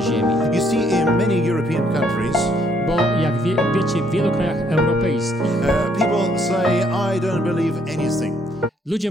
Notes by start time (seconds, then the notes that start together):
Already playing: A#2 G3 A#3 D#4 G4 D#5 G5
0.06 A#3 D#4
0.22 A#3 G5
0.40 D#5
0.57 G4
0.76 A#3 D#4
0.92 A#3 G5
1.07 A#2 A#4
1.73 F3 G#3 C#4
2.02 C#5
2.35 F3 G#3 C#4 F5
2.98 A#2 D#5
3.58 D#3 G#3 C#4 C#5
4.18 D#3 G#3 C#4
4.77 A#2 A#4
5.39 F3 G#3 C#4
5.69 C#5
6.01 F3 G#3 C#4 F5
6.65 A#2 D#5
7.32 D#3 G3 D#4
7.98 D#3 G3 D#4
8.63 A#2 A#4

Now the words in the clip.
ziemi. You see, in many European countries, Bo jak wie, wiecie, w wielu krajach europejskich uh, people say, I don't believe anything. ludzie